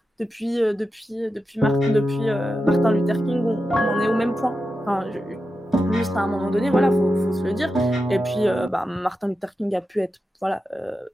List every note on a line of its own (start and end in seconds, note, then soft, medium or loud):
1.62 2.63 C#3 soft
2.67 5.68 F3 soft
2.67 5.69 C#4 soft
2.67 5.69 G#4 soft
3.70 5.69 F5 soft
3.70 5.70 C#6 soft
3.76 5.72 G#6 soft
5.73 6.70 F#2 soft
6.73 7.71 F#3 soft
6.73 7.71 C#4 soft
6.73 7.71 G#4 soft
7.75 8.68 B2 soft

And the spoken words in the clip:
depuis, euh, depuis, depuis, depuis Martin Luther King, on en est au même point. Enfin, juste à un moment donné, voilà, faut, faut se le dire. Et puis, euh, bah, Martin Luther King a pu être, voilà, euh,